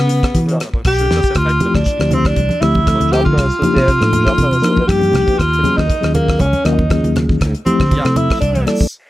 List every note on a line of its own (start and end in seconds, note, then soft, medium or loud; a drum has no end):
0.00 0.20 C#3 medium
0.00 0.56 B3 medium
0.09 closed hi-hat medium
0.23 kick medium
0.23 cross-stick medium
0.23 closed hi-hat soft
0.35 0.57 E3 loud
0.35 kick medium
0.35 closed hi-hat medium
0.49 closed hi-hat soft
0.60 cross-stick medium
0.60 closed hi-hat medium
0.74 muted fingered electric bass stroke soft
0.74 kick medium
0.85 1.08 B1 medium
0.85 1.39 G4 medium
0.85 kick loud
0.85 cross-stick medium
0.85 closed hi-hat medium
0.99 closed hi-hat soft
1.11 1.23 E2 medium
1.11 snare medium
1.24 kick medium
1.35 1.58 D2 medium
1.35 1.77 F4 medium
1.35 kick medium
1.35 cross-stick medium
1.35 closed hi-hat medium
1.49 closed hi-hat soft
1.60 1.77 F3 medium
1.60 1.77 A3 medium
1.60 1.77 C4 medium
1.60 1.77 E4 medium
1.60 1.77 G4 loud
1.60 closed hi-hat medium
1.60 high conga medium
1.60 low conga medium
1.75 1.85 D2 medium
1.75 2.15 D4 medium
1.75 kick medium
1.75 cross-stick medium
1.86 1.93 E4 soft
1.86 1.93 G4 soft
1.86 kick loud
1.86 closed hi-hat medium
1.99 2.32 D2 medium
1.99 2.38 F3 medium
1.99 2.38 A3 medium
1.99 2.38 C4 medium
1.99 2.38 E4 medium
1.99 2.38 G4 medium
1.99 cross-stick medium
1.99 closed hi-hat soft
2.11 2.28 C4 medium
2.11 closed hi-hat medium
2.11 low conga medium
2.25 2.63 D4 medium
2.25 kick medium
2.25 cross-stick medium
2.25 closed hi-hat soft
2.36 2.49 C2 medium
2.36 kick medium
2.36 closed hi-hat medium
2.36 high conga medium
2.49 muted fingered electric bass stroke soft
2.49 closed hi-hat soft
2.49 high conga medium
2.61 2.96 D2 medium
2.61 2.78 F3 medium
2.61 2.78 A3 medium
2.61 2.78 C4 medium
2.61 3.14 E4 medium
2.61 2.78 E4 medium
2.61 2.78 G4 medium
2.61 cross-stick medium
2.61 closed hi-hat soft
2.75 kick medium
2.75 high conga medium
2.86 3.35 F3 medium
2.86 3.35 A3 medium
2.86 3.35 C4 medium
2.86 3.35 E4 medium
2.86 3.35 A4 medium
2.86 kick loud
2.86 cross-stick medium
2.86 closed hi-hat medium
3.01 3.23 D2 medium
3.01 closed hi-hat soft
3.01 high conga medium
3.12 3.24 G4 medium
3.12 cross-stick medium
3.12 closed hi-hat medium
3.25 3.36 D3 medium
3.25 4.89 F4 medium
3.25 kick medium
3.38 3.50 C2 medium
3.38 kick medium
3.38 cross-stick medium
3.38 closed hi-hat medium
3.52 closed hi-hat soft
3.62 3.79 F3 medium
3.62 3.79 A#3 medium
3.62 3.79 D4 medium
3.62 3.79 D#4 medium
3.62 3.79 G4 loud
3.62 muted fingered electric bass stroke soft
3.62 closed hi-hat medium
3.62 high conga medium
3.62 low conga medium
3.77 3.99 C3 medium
3.77 kick medium
3.77 cross-stick medium
3.77 closed hi-hat soft
3.88 3.94 D#4 soft
3.88 3.94 G4 soft
3.88 kick loud
3.88 closed hi-hat medium
4.00 4.24 A2 medium
4.00 4.40 F3 medium
4.00 4.40 A#3 medium
4.00 4.40 D4 medium
4.00 4.40 D#4 medium
4.00 4.40 A4 medium
4.00 cross-stick medium
4.00 closed hi-hat soft
4.13 closed hi-hat medium
4.13 low conga medium
4.27 kick medium
4.27 cross-stick medium
4.27 closed hi-hat soft
4.38 4.61 C3 medium
4.38 kick medium
4.38 closed hi-hat medium
4.38 high conga medium
4.51 closed hi-hat soft
4.51 high conga medium
4.62 4.80 F3 loud
4.62 4.79 A#3 medium
4.62 4.80 D4 medium
4.62 4.80 D#4 medium
4.62 4.80 A#4 loud
4.62 cross-stick medium
4.62 closed hi-hat medium
4.76 muted fingered electric bass stroke soft
4.76 kick medium
4.76 high conga medium
4.87 5.12 G2 medium
4.87 5.36 F3 medium
4.87 5.36 A#3 medium
4.87 5.36 D4 medium
4.87 5.36 D#4 medium
4.87 5.36 G4 medium
4.87 5.40 G4 medium
4.87 kick loud
4.87 cross-stick medium
4.87 closed hi-hat medium
5.02 closed hi-hat soft
5.02 high conga medium
5.13 5.26 C2 medium
5.13 cross-stick medium
5.13 closed hi-hat medium
5.13 low conga medium
5.28 kick medium
5.28 closed hi-hat soft
5.38 5.62 D#2 loud
5.38 5.79 F4 medium
5.38 kick medium
5.38 cross-stick medium
5.38 closed hi-hat medium
5.53 closed hi-hat soft
5.63 5.81 F#3 loud
5.63 5.81 A#3 medium
5.63 5.81 C#4 medium
5.63 5.81 F4 medium
5.63 5.81 G#4 loud
5.63 closed hi-hat medium
5.63 high conga medium
5.63 low conga medium
5.77 5.88 D#2 medium
5.77 6.14 D#4 medium
5.77 kick medium
5.77 cross-stick medium
5.90 kick loud
5.90 closed hi-hat medium
6.01 6.36 D#2 medium
6.01 6.41 F#3 medium
6.01 6.41 A#3 medium
6.01 6.41 C#4 medium
6.01 6.41 F4 medium
6.01 6.41 G#4 medium
6.01 cross-stick medium
6.01 closed hi-hat soft
6.14 6.42 A#3 medium
6.14 closed hi-hat medium
6.14 low conga medium
6.28 kick medium
6.28 cross-stick medium
6.28 closed hi-hat soft
6.39 6.52 C#2 medium
6.39 6.66 C#4 medium
6.39 kick medium
6.39 closed hi-hat medium
6.39 high conga medium
6.53 muted fingered electric bass stroke soft
6.53 closed hi-hat soft
6.53 high conga medium
6.64 7.00 D#2 medium
6.64 6.82 F#3 medium
6.64 6.81 A#3 medium
6.64 6.82 C#4 medium
6.64 7.15 D#4 medium
6.64 6.82 F4 medium
6.64 6.82 A#4 loud
6.64 cross-stick medium
6.64 closed hi-hat medium
6.79 kick medium
6.79 high conga medium
6.90 7.38 F#3 medium
6.90 7.38 A#3 medium
6.90 7.38 C#4 medium
6.90 7.38 F4 medium
6.90 7.38 G#4 medium
6.90 kick medium
6.90 cross-stick medium
6.90 closed hi-hat medium
7.03 7.26 D#2 medium
7.03 closed hi-hat soft
7.03 high conga medium
7.16 cross-stick medium
7.16 closed hi-hat soft
7.16 low conga medium
7.29 7.40 D#2 medium
7.29 kick medium
7.41 7.53 D2 loud
7.41 kick medium
7.41 cross-stick medium
7.41 closed hi-hat medium
7.55 closed hi-hat soft
7.66 7.83 F3 medium
7.66 7.83 A3 medium
7.66 8.18 C4 medium
7.66 7.83 C4 medium
7.66 7.83 E4 medium
7.66 7.83 G4 loud
7.66 muted fingered electric bass stroke soft
7.66 closed hi-hat medium
7.66 high conga medium
7.80 8.03 D3 medium
7.80 kick medium
7.80 cross-stick medium
7.80 closed hi-hat soft
7.91 7.98 E4 soft
7.91 7.98 G4 soft
7.91 kick loud
7.91 closed hi-hat medium
7.91 low conga medium
8.04 8.27 C3 medium
8.04 8.41 F3 medium
8.04 8.41 A3 medium
8.04 8.41 C4 medium
8.04 8.41 E4 medium
8.04 8.41 A4 medium
8.04 cross-stick medium
8.04 closed hi-hat soft
8.16 8.40 E4 loud
8.16 closed hi-hat medium
8.16 low conga medium
8.30 kick medium
8.30 cross-stick medium
8.30 closed hi-hat soft
8.41 8.64 C2 loud
8.41 8.65 D4 medium
8.41 kick medium
8.41 closed hi-hat medium
8.55 closed hi-hat soft
8.55 high conga medium
8.66 8.84 G3 medium
8.66 8.83 A#3 medium
8.66 8.88 D4 medium
8.66 8.83 D4 medium
8.66 8.84 E4 medium
8.66 8.84 A4 medium
8.66 cross-stick medium
8.66 closed hi-hat medium
8.81 muted fingered electric bass stroke soft
8.81 kick medium
8.81 high conga medium